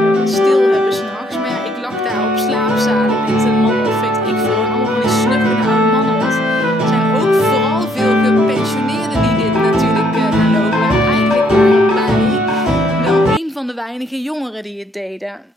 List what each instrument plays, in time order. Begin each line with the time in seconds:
Already playing: steel-string acoustic guitar C3 E3 A3 C4 G4, trumpet G4, flute G4
0.14 steel-string acoustic guitar E3 A3 C4 G4, trumpet F#4
0.32 steel-string acoustic guitar G3 B3 D4 G4, flute G4, trumpet G4
0.50 trumpet A4
0.54 trumpet G4
0.71 steel-string acoustic guitar G3 B3 D4 G4, trumpet F#4 G4, flute G4
0.91 steel-string acoustic guitar G3 B3 D4 G4
1.30 steel-string acoustic guitar G3 B3 D4 G4, trumpet E4, flute E4
1.49 steel-string acoustic guitar G3 B3 D4 G4
1.90 steel-string acoustic guitar G3 B3 D4 G4, flute F#4, trumpet F#4
2.09 steel-string acoustic guitar D2 A2 D3 A3 D4 F#4, flute F#4, trumpet F#4
2.49 steel-string acoustic guitar D3 A3 D4 F#4, flute A4, trumpet A4
2.68 steel-string acoustic guitar D2 A2 D3 A3 D4 F#4, flute B4, trumpet B4
3.08 steel-string acoustic guitar D3 A3 D4 F#4, trumpet A4, flute A4
3.27 steel-string acoustic guitar D2 A2 D3 A3 D4 F#4, trumpet A4, flute A4
3.67 steel-string acoustic guitar D3 A3 D4 F#4, flute B4, trumpet B4
3.80 flute B4
3.84 steel-string acoustic guitar D2 A2 D3 A3 D4 F#4, flute A4, trumpet A4
4.22 steel-string acoustic guitar D3 A3 D4, trumpet G4
4.26 steel-string acoustic guitar F#4, trumpet F#4
4.44 steel-string acoustic guitar D2 A2 D3 A3 D4 F#4, flute A4, trumpet A4
4.85 steel-string acoustic guitar D3 A3 D4 F#4, flute B4, trumpet B4
5.03 steel-string acoustic guitar D2 A2 D3 A3 D4 F#4, trumpet A4, flute A4
5.26 flute C5, trumpet C5
5.43 steel-string acoustic guitar D3 A3 D4 F#4, flute B4, trumpet B4
5.62 steel-string acoustic guitar C3 E3 G3 A3 E4, flute A4, trumpet A4
6.01 steel-string acoustic guitar E3 G3 A3 E4, flute A4, trumpet A4
6.15 flute D5
6.20 steel-string acoustic guitar C3 E3 G3 A3 E4, flute C5, trumpet C5
6.59 steel-string acoustic guitar E3 G3 A3 E4, flute B4
6.64 trumpet B4
6.73 trumpet B4
6.79 steel-string acoustic guitar C3 E3 G3 A3 E4, flute A4, trumpet A4
7.19 steel-string acoustic guitar E3 G3 A3 E4, flute G4, trumpet G4
7.37 steel-string acoustic guitar D2 A2 D3 G3 A3 D4, flute A4, trumpet A4
7.78 steel-string acoustic guitar D3 G3 A3 D4
7.96 steel-string acoustic guitar D2 A2 D3 G3 A3 D4, flute G4, trumpet G4
8.36 steel-string acoustic guitar D3 G3 A3 D4, trumpet E4
8.55 steel-string acoustic guitar D2 A2 D3 G3 A3 D4, trumpet D4, flute D4
8.95 steel-string acoustic guitar D3 G3 A3 D4
9.14 steel-string acoustic guitar A2 E3 A3 C4 E4, flute E4, trumpet E4, bodhran
9.35 steel-string acoustic guitar E3 A3 C4 E4, flute F#4, bodhran
9.53 steel-string acoustic guitar E3 A3 C4 E4, trumpet G4, flute G4, bodhran
9.72 steel-string acoustic guitar A2 E3 A3 C4 E4, flute A4, trumpet A4, bodhran
9.95 steel-string acoustic guitar E3 A3 C4 E4, bodhran
10.13 steel-string acoustic guitar E3 A3 C4 E4, trumpet A4, flute A4, bodhran
10.31 steel-string acoustic guitar A2 E3 A3 C4 E4, flute B4, trumpet B4, bodhran
10.52 steel-string acoustic guitar E3 A3 C4 E4
10.71 steel-string acoustic guitar E3 A3 C4 E4, trumpet C5, flute C5, bodhran
10.90 steel-string acoustic guitar D2 A2 D3 A3 D4 F#4, trumpet D5, flute D5, bodhran
11.12 steel-string acoustic guitar D3 A3 D4 F#4, bodhran
11.30 steel-string acoustic guitar D3 A3 D4 F#4, trumpet D5, flute D5, bodhran
11.42 trumpet A4
11.48 steel-string acoustic guitar D2 A2 D3 A3 D4 F#4, flute G4, trumpet G4, bodhran
11.71 steel-string acoustic guitar D3 A3 D4 F#4, bodhran
11.88 steel-string acoustic guitar D3 A3 D4 F#4, flute A4, trumpet A4, bodhran
12.04 steel-string acoustic guitar D2 A2 D3 A3 D4, flute F#4, bodhran
12.09 steel-string acoustic guitar F#4, trumpet F#4
12.29 steel-string acoustic guitar D3 A3 D4 F#4
12.47 steel-string acoustic guitar D3 A3 D4 F#4, bodhran
12.65 steel-string acoustic guitar E3 G3 C4 D4, flute E4, trumpet E4, bodhran
12.88 steel-string acoustic guitar E3 G3 C4 D4, bodhran
13.06 steel-string acoustic guitar E3 G3 C4 D4, flute G4, trumpet G4, bodhran
13.25 steel-string acoustic guitar E3 G3 C4 D4, flute A4, trumpet A4, bodhran